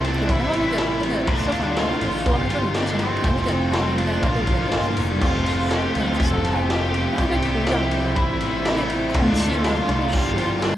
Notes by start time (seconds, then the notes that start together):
Already playing: C2
0.04 C3 E3 G3 C4 D4 E4, ride
0.29 A1 C3 E3 G3 C4 E4, kick, ride
0.53 C3 E3 G3 C4 E4, ride
0.78 C3 E3 G3 C4 E4, snare, ride
1.02 C3 E3 G3 C4 E4, ride
1.27 D2 D3 A3 D4 F4, kick, ride
1.51 D3 A3 D4 F4, ride
1.76 D3 A3 D4 F4, snare, ride
2.01 A1 D3 A3 D4 F4, ride
2.26 G1 G2 D3 G3 A#3 D4 F4 G4, kick, ride
2.50 G2 D3 G3 A#3 D4 F4 G4, ride
2.74 G2 D3 G3 A#3 D4 G4, snare, ride
2.99 G2 D3 G3 A#3 C4 D4 G4, ride
3.24 F1 F2 C3 F3 A3 C4 F4, kick, ride
3.37 snare
3.48 F2 C3 F3 A3 C4 F4, ride
3.73 F2 C3 F3 A3 C4 F4, snare, ride
3.98 F2 C3 F3 A3 C4 D4 F4, ride
4.23 A#1 A#2 D3 A#3 D4 F4, kick, ride
4.47 A#2 D3 A#3 D4 F4, kick, ride
4.60 snare
4.72 G1 A#2 D3 A#3 D4 F4, snare, ride
4.97 F1 A#2 D3 A#3 D4 F4, ride
5.21 F1 F2 C3 F3 A3 C4 F4 G4 A4, kick, crash
5.46 F2 C3 F3 A3 C4 F4, ride
5.69 F2 C3 F3 A3 C4 F4 G4, snare, ride
5.94 D2 F2 C3 F3 A3 C4 F4, ride
6.17 F1 F2 C3 F3 A3 C4 F4 A4, kick, ride
6.44 F2 C3 F3 A3 C4 F4, ride
6.66 F2 C3 F3 A3 G4, ride
6.70 C4 F4, snare
6.91 F2 C3 F3 A3 C4 G4, ride
6.95 F4
7.16 C2 C3 E3 G3 C4 E4 G4 C5, kick, ride
7.42 C3 E3 G3 C4 E4, ride
7.67 C3 E3 G3 C4 E4, snare, ride
7.91 C3 E3 G3 C4 E4, ride
8.15 A1 C3 E3 G3 C4 E4, kick, ride
8.40 C3 E3 G3 C4 E4, ride
8.65 C3 E3 G3 C4 E4, snare, ride
8.90 C3 E3 G3 C4 E4, ride
9.14 D2 D3 A3 D4 F4 A4, kick, ride
9.38 D3 A3 D4 F4, ride
9.63 D3 A3 D4 F4, snare, ride
9.88 C2 D3 A3 D4 F4, ride
10.13 G1 G2 D3 G3 A#3 D4 F4 G4 A#4, kick, ride
10.37 G2 D3 G3 A#3 D4 F4 G4, ride
10.62 G2 D3 G3 A#3 D4 G4, snare, ride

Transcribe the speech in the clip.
对，然后那个那个受访人他就说：“他说你去想想看，那个白磷弹它对人的皮肤那样那样子伤害，那它对土壤呢？它对空气呢？它对水呢？